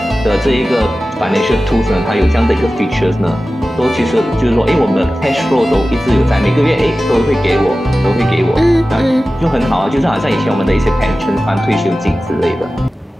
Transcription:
Already playing: C4 A4 D5 F5
0.10 A1 A2 A3 C5 E5
0.30 E4 B4 D5
0.45 E3 A3 C4 E4 B4
0.65 E4 B4 D5
0.80 E2 B2 A3 A4 C5
1.00 E4 A4, muted resonator guitar played with a steel bar stroke
1.16 A2 E4 A4
1.35 A3 A4 C5
1.51 G1 G2 D4 G4 B4
1.70 F4 G4 A4
1.86 D3 G3 B3 D4 G4 A4
2.06 B3 D4 G4
2.21 D2 D3 G4
2.41 A4
2.57 D3 G3 B3 G4
2.76 B3 G4
2.92 A1 A2 A3
3.27 E3 A3 C4 E4
3.47 C4 E4
3.62 E2 A3 A4 C5
3.81 A4 B4 D5
3.97 E3 A3 C4 E4 B4
4.17 A3 F4 A4
4.32 A1 A2 E4
4.52 E4
4.67 E3 A3 C4 E4 A4 C5 A5
4.87 C4 E4
5.03 E2 E4
5.22 A4 D5 F5
5.37 E3 A3 C4 E4 C5 E5 A5
5.57 C4 E4 D5 F5
5.73 A1 A2 E4 C5 E5
5.93 E4 B4 D5
6.07 C2 E3 A3 C4 E4 A4 B4 C5 A5
6.27 C4 E4 B4 D5
6.44 B1 E2 E4 A4 C5
6.64 E4 A4, muted resonator guitar played with a steel bar stroke
6.78 A1 E3 A3 C4 E4 A4 C5 A5
6.98 C4 E4 A4 C5
7.14 G1 G2 B3 G4 B4
7.34 D4 F4 A4
7.49 D3 G3 B3 D4 G4 D5 G5
7.69 B3 D4 G4
7.85 C2 F2 A3
7.93 B3
8.04 A4
8.19 B1 G2 B3 G4 D5 G5
8.40 B3
8.55 A1 A2 A3
8.75 E4
8.90 E3 A3 C4 E4 C5 A5
9.10 C4 E4
9.26 E1 E2 A3
9.46 A4
9.60 E3 A3 C4 E4 C5 A5
9.81 A3 C4 E4
9.96 A1 A2 E3
10.15 E4 C5
10.31 E3 A3 C4 E4 B4 C5 A5
10.51 A3 C4 E4 G#4
10.66 E1 E2 E4 A4
10.86 A4 C5
11.01 E3 A3 C4 E4 C5 E5 A5
11.21 C4 E4 A4 A5
11.37 A1 A2 A3 A5
11.57 F4 G5
11.71 F3 A3 C4 F4 C5 F5 A5
11.92 F4 C5
12.07 F2 A2 F4
12.27 A3
12.42 B2 C4 F4 C5 A5
12.62 F4
12.77 C2 C3 C4

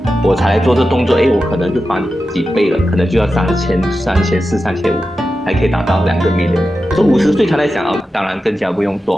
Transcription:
Already playing: D#4 F4
0.04 A#1 A#3 D4, calabash thump, calabash click
0.23 G#5
0.30 G5
0.38 F2 C4 F5, calabash click
0.48 G5
0.58 A#3 F5
0.65 D#5
0.72 D4 D5, calabash click
0.82 F5
0.91 D#5
0.99 D5
1.07 D#4 A#4 C5
1.16 D5
1.26 C5
1.34 A#4
1.41 D#2 D#3 G#4, calabash thump, calabash click
1.51 G4
1.60 F4
1.68 G4
1.75 G#4
1.85 F4
1.94 D#4 G4, calabash click
2.04 G#4
2.11 A#4
2.20 G4
2.28 G4, calabash click
2.38 G#4
2.46 A#3 A#4
2.55 D#4
2.64 F4
2.72 G4
2.79 F2 F3, calabash thump, calabash click
2.98 D5
3.14 C2
3.32 F3 A#4
3.47 F4, calabash click
3.66 D5
3.82 F4 G4
4.00 D5
4.15 F2 F3 G#4, calabash thump, calabash click
4.34 G#4
4.51 G5
4.69 F4, calabash click
4.84 F4 C5
5.03 calabash click
5.18 C4 D4
5.53 A#1 A#3, calabash thump, calabash click
5.72 D#5
5.80 F5
5.87 F2 D#4 G5, calabash click
5.96 G#5
6.06 A#3 G5, calabash click
6.14 F5
6.20 F4 D#5, calabash click
6.30 D5
6.40 C5
6.48 A#4
6.56 G4 A#4 C5
6.66 D5
6.75 C5
6.83 A#4
6.91 D#2 D#3 C5, calabash thump, calabash click
7.01 A#4
7.09 C5, calabash click
7.18 A#4
7.25 G#4, calabash click
7.35 G4
7.45 D#4 F4
7.53 G4
7.61 G#4
7.70 G4
7.78 F4, calabash click
7.86 D#4
7.93 A#3 G4, calabash click

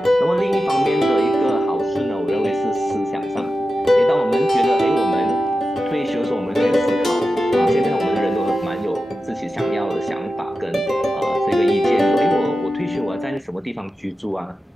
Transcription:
0.04 G2 B4
0.38 G4
0.52 B3 G4
0.69 A4
0.84 B3 G4
1.00 G2 E4
1.17 G4
1.33 D4
1.48 B3
1.79 D4
1.95 G2 D4
2.28 G4
2.44 B3 D4
2.75 G4
2.90 G2
3.23 G4
3.37 B3
3.69 G4
3.85 G2 B4
4.32 B3 G4
4.49 A4
4.63 B3 G4
4.79 G2 E4
4.96 G4
5.12 D4
5.29 B3
5.61 D4
5.76 G2 B3 D4
6.08 D4
6.23 G3 B3
6.55 B3 D4 B4
6.71 D3 D4 B4
6.88 D4 B4
7.04 B3 F4 A4
7.21 G3 F4 A4
7.37 F4 A4
7.52 G3 B3 G4
7.67 C3 A#3 G4
7.83 A#3 G4
8.00 G3 E4
8.16 G3 C4
8.48 C4
8.63 G2
8.95 C4
9.10 G3
9.58 C3 E4 G4 C5
9.91 G4
10.08 C4
10.55 G2
10.74 D5
10.87 G4 C5
11.03 C4 D5
11.22 C5
11.35 G4
11.51 G2 F4
11.68 G4
11.84 B3 F4
11.98 G3 D4
12.17 D4
12.31 B3
12.45 D3
12.95 G3

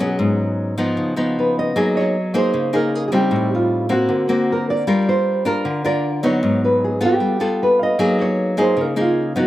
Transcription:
Already playing: B2
0.00 F#3 B3 C#4 G#4
0.19 G#2
0.78 F3 B3 D#4
0.97 C#3
1.16 F3 B3 D#4
1.39 B4
1.59 D#5
1.76 F#3 A#3 D#4 G#4
1.95 C#5 D#5
2.34 A#3 D#4 G#4 C5
2.54 C#3
2.73 A#3 D#4 G#4 A#4
2.95 G#4
3.08 G#4
3.12 G3 C4 D#4 G4
3.31 A2
3.55 F4
3.89 A#3 C4 F#4
4.09 D3 A#4
4.29 A#3 C4 F#4
4.52 A#4
4.70 D5
4.87 G3 D4 F4 A#4
5.09 C5
5.45 D4 F4 A#4
5.65 D3
5.85 D4 F4 A#4 D5
6.23 F#3 B3 D#4 C#5
6.43 G#2
6.64 B4
6.84 G#4
7.01 B3 F4 A4
7.05 G4
7.20 G3
7.40 B3 F4 A4
7.63 B4
7.79 D#5 F5
7.99 F#3 A#3 D#4 G#4
8.21 C#5
8.57 A#3 D#4 G#4 C5
8.77 C#3
8.81 A#4
8.96 A#3 D#4 G#4
9.01 F4
9.36 F#3 B3 D#4 F#4

